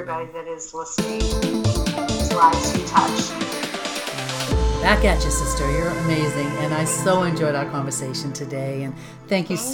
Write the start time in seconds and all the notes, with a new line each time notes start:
0.98 A2 A3 A4 C5, snare, closed hi-hat, tambourine, riser
1.09 E4, tambourine
1.20 A1 E4, open hi-hat
1.30 A1 A4 C5, closed hi-hat, tambourine
1.42 C4 E4, snare, closed hi-hat, tambourine
1.53 A3 E4, tambourine
1.64 A2 F4 A4 D5, open hi-hat
1.75 A1 D4 E4, closed hi-hat, tambourine
1.86 D4, snare, closed hi-hat, tambourine
1.97 D4 D5 F5, tambourine
2.08 D1 A3 D4, open hi-hat
2.19 D2 D4, closed hi-hat, tambourine
2.30 A4 C5 E5, snare, closed hi-hat, tambourine
2.41 D4 F4, closed hi-hat, tambourine
2.53 D2 D4 A4 C5, open hi-hat
2.64 D2 A3 D4, closed hi-hat, tambourine
2.74 A4 C5, kick, snare, closed hi-hat, tambourine
2.85 E4, tambourine
2.97 A1 C4 E4, snare, open hi-hat
3.08 A1 A3 A4 C5, closed hi-hat, tambourine
3.19 E4 A4, kick, snare, closed hi-hat, tambourine
3.30 E4, closed hi-hat, tambourine
3.41 A2 C4 B4 D5, snare, open hi-hat
3.52 A1 A3 D4, closed hi-hat, tambourine
3.63 D4, kick, snare, closed hi-hat, tambourine
3.73 G4 D5 F5, snare, tambourine
3.85 G2 D4, snare, open hi-hat
3.95 G1 B3 D4, snare, closed hi-hat, tambourine
4.07 G3 G4 E5, kick, snare, closed hi-hat, tambourine
4.18 D4 G4, snare, closed hi-hat, tambourine
4.29 G1 A4 C5, snare, open hi-hat
4.40 G1 D4, snare, tambourine
4.51 A1 C3 E3 A3 E4 A4 C5, kick, crash, impact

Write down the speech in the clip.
everybody that is listening and whose lives you touch. Well, Back at you, sister. You're amazing. And I thank so you. enjoyed our conversation today. And thank you thank